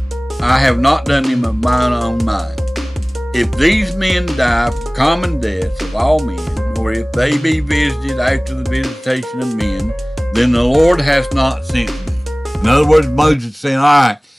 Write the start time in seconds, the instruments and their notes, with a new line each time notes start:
Already playing: 808-style bass C2
0.11 grand piano A#4, closed hi-hat
0.30 grand piano G#4, open hi-hat
0.40 808-style bass F1, kick
0.49 808-style bass C2, grand piano C5, kick, closed hi-hat
0.68 808-style bass C2, kick, closed hi-hat
0.78 grand piano C#5
0.87 closed hi-hat
1.06 808-style bass C3, grand piano C5, kick, closed hi-hat
1.25 snare, closed hi-hat
1.44 808-style bass C2, kick, closed hi-hat
1.63 808-style bass C2, grand piano A#4, kick, closed hi-hat
1.68 closed hi-hat
1.73 closed hi-hat
1.77 closed hi-hat
1.82 grand piano G#4, closed hi-hat
2.01 grand piano C5, closed hi-hat
2.20 808-style bass C2, kick, closed hi-hat
2.29 grand piano C#5
2.39 closed hi-hat
2.58 808-style bass C2, grand piano C5, kick, closed hi-hat
2.68 closed hi-hat
2.77 snare, closed hi-hat
2.96 808-style bass C2, kick, closed hi-hat
3.02 closed hi-hat
3.09 closed hi-hat
3.15 grand piano A#4, closed hi-hat
3.34 grand piano G4, closed hi-hat, open hi-hat
3.43 808-style bass C2, kick, closed hi-hat
3.53 808-style bass F1, grand piano C5, kick, closed hi-hat
3.72 808-style bass F1, kick, closed hi-hat
3.81 grand piano C#5
3.91 closed hi-hat
4.10 808-style bass C2, grand piano C5, kick, closed hi-hat
4.29 snare, closed hi-hat
4.48 808-style bass F1, kick, closed hi-hat
4.67 808-style bass F1, grand piano A#4, kick, closed hi-hat
4.72 closed hi-hat
4.76 closed hi-hat
4.81 closed hi-hat
4.86 grand piano G#4, closed hi-hat
5.05 grand piano C5, closed hi-hat
5.24 808-style bass C2, kick, closed hi-hat
5.33 grand piano C#5
5.43 closed hi-hat
5.52 808-style bass F2
5.62 808-style bass F1, grand piano C5, kick, closed hi-hat
5.81 snare, closed hi-hat
6.00 808-style bass C2, kick, closed hi-hat
6.19 grand piano A#4, closed hi-hat
6.38 grand piano G#4, open hi-hat
6.47 808-style bass F1, kick
6.57 808-style bass C2, grand piano C5, kick, closed hi-hat
6.76 808-style bass C2, kick, closed hi-hat
6.85 grand piano C#5
6.95 closed hi-hat
7.14 808-style bass C3, grand piano C5, kick, closed hi-hat
7.33 snare, closed hi-hat
7.52 808-style bass C2, kick, closed hi-hat
7.71 808-style bass C2, grand piano A#4, kick, closed hi-hat
7.75 closed hi-hat
7.80 closed hi-hat
7.85 closed hi-hat
7.90 grand piano G#4, closed hi-hat
8.09 grand piano C5, closed hi-hat
8.28 808-style bass C2, kick, closed hi-hat
8.37 grand piano C#5
8.47 closed hi-hat
8.66 808-style bass C2, grand piano C5, kick, closed hi-hat
8.75 closed hi-hat
8.85 snare, closed hi-hat
9.04 closed hi-hat
9.10 closed hi-hat
9.16 closed hi-hat
9.23 grand piano A#4, closed hi-hat
9.42 grand piano G4, closed hi-hat, open hi-hat
9.51 closed hi-hat
9.61 808-style bass F1, grand piano C5, kick, closed hi-hat
9.80 808-style bass F1, kick, closed hi-hat
9.89 grand piano C#5
9.99 closed hi-hat
10.17 808-style bass C2, grand piano C5, kick, closed hi-hat
10.37 snare, closed hi-hat
10.56 808-style bass F1, kick, closed hi-hat
10.74 808-style bass F1, grand piano A#4, kick, closed hi-hat
10.79 closed hi-hat
10.84 closed hi-hat
10.89 closed hi-hat
10.93 grand piano G#4, closed hi-hat
11.12 grand piano C5, closed hi-hat
11.31 808-style bass C2, kick, closed hi-hat
11.41 grand piano C#5
11.51 closed hi-hat
11.60 808-style bass F2
11.69 808-style bass F1, grand piano C5, kick, closed hi-hat
11.88 snare, closed hi-hat
12.07 808-style bass C2, kick, closed hi-hat
12.26 grand piano A#4, closed hi-hat
12.45 grand piano G#4, open hi-hat
12.55 808-style bass F1, kick
12.64 808-style bass C2, grand piano C5, kick, closed hi-hat
12.83 808-style bass C2, kick, closed hi-hat
12.93 grand piano C#5
13.03 closed hi-hat
13.21 808-style bass C3, grand piano C5, kick, closed hi-hat